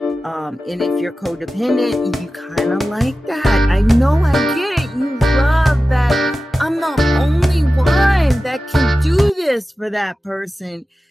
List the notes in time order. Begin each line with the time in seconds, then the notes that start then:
0.80 D4 F4 A4 D5
1.25 cajon slap
1.48 cajon slap
1.68 D4 F4 A4 D5
1.91 D4 F4 A4 D5, cajon slap
2.14 cajon slap
2.56 D4 F4 A4 D5, cajon slap
2.80 A4 D5, cajon slap
3.01 cajon bass
3.45 G1 A#3 D4 G4 A#4 D5, cajon bass
3.68 cajon slap
3.89 D2, cajon bass, cajon slap
4.33 A#3 D4 G4 A#4 D5, cajon bass
4.56 cajon slap
4.77 cajon bass
5.21 A#1 A#3 D4 G4 A#4 D5, cajon bass
5.44 A#4 D5, cajon slap
5.66 C2, cajon bass, cajon slap
6.09 A#3 D4 G4 A#4 D5, cajon bass
6.34 cajon slap
6.54 cajon bass
6.97 D2 A3 D4 F4 A4 D5, cajon bass
7.21 cajon slap
7.43 D2, cajon bass, cajon slap
7.85 C2 A3 D4 F4 A4 D5, cajon bass
8.09 cajon slap
8.30 cajon bass
8.74 D2 A3 D4 F4 A4 D5, cajon bass
8.97 cajon slap
9.19 D2, cajon bass, cajon slap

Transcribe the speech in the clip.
Um, and if you're codependent, you kind of like that. I know I get it. You love that I'm the only one that can do this for that person.